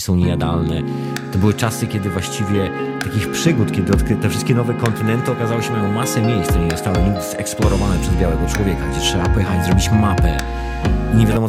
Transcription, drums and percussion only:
1.16 finger snap loud
3.01 finger snap loud
3.93 kick loud
4.86 finger snap loud
6.49 kick medium
6.70 finger snap loud
6.95 kick medium
7.62 kick loud
7.62 crash medium
8.55 finger snap loud
9.25 kick medium
9.71 kick medium
10.18 kick medium
10.39 finger snap loud
10.85 kick medium

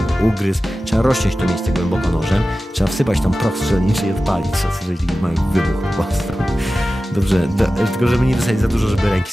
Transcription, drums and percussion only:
0.09 kick loud
0.09 closed hi-hat medium
0.37 closed hi-hat medium
0.55 kick medium
0.55 closed hi-hat soft
0.64 snare loud
0.64 closed hi-hat medium
0.92 kick medium
0.92 closed hi-hat medium
1.10 closed hi-hat soft
1.20 kick medium
1.20 closed hi-hat medium
1.48 closed hi-hat medium
1.66 kick medium
1.66 closed hi-hat soft
1.76 snare loud
1.76 closed hi-hat medium
2.04 kick medium
2.04 closed hi-hat medium
2.22 closed hi-hat medium
2.31 kick loud
2.31 closed hi-hat medium
2.60 closed hi-hat medium
2.77 kick medium
2.77 closed hi-hat soft
2.87 snare loud
2.87 closed hi-hat medium
3.14 kick medium
3.14 closed hi-hat medium
3.33 closed hi-hat soft
3.43 closed hi-hat medium
3.70 kick loud
3.70 closed hi-hat medium
3.89 closed hi-hat soft
3.98 snare loud
3.98 closed hi-hat medium
4.17 kick medium
4.26 closed hi-hat medium
4.44 closed hi-hat medium
4.53 kick loud
4.53 closed hi-hat medium
4.81 closed hi-hat medium
4.99 kick medium
4.99 closed hi-hat soft
5.09 snare loud
5.09 closed hi-hat medium
5.36 kick medium
5.36 closed hi-hat medium
5.55 closed hi-hat soft
5.65 kick loud
5.65 closed hi-hat medium
5.92 closed hi-hat medium
6.11 kick medium
6.11 closed hi-hat soft
6.20 snare loud
6.20 closed hi-hat medium
6.48 kick loud
6.48 closed hi-hat medium
6.67 closed hi-hat medium
6.76 kick loud
6.76 closed hi-hat medium
7.04 closed hi-hat medium
7.22 kick medium
7.22 closed hi-hat soft
7.31 snare loud
7.31 closed hi-hat medium
7.59 kick medium
7.59 closed hi-hat medium
7.77 closed hi-hat soft
7.87 closed hi-hat medium
8.14 kick loud
8.14 closed hi-hat medium
8.33 snare medium
8.33 closed hi-hat soft
8.42 snare loud
8.42 closed hi-hat medium
8.61 kick medium
8.70 kick loud
8.70 closed hi-hat medium
8.89 closed hi-hat medium
8.98 kick loud
8.98 closed hi-hat medium
9.26 closed hi-hat medium

